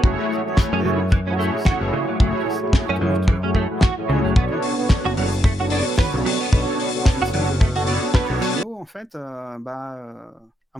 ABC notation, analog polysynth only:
X:1
M:4/4
L:1/16
Q:"Swing 16ths" 1/4=111
K:Bdor
V:1 name="Analog polysynth"
[A,EFGc]3 [A,EFGc]3 [A,EFGc] z2 [A,EFGc]3 [A,EFGc]4 | [A,EFGc]3 [A,EFGc]3 [A,EFGc] z2 [A,EFGc]2 [A,EFGf] z [A,EFGc]3 | [B,DFAc]3 [B,DFAc]3 [B,DFAc] z2 [B,DFAc]3 [B,DFc]4 | [B,DFAc]3 [B,DFAc]3 [B,DFAc] z2 [B,DFAc]3 [B,DFAc]4 |]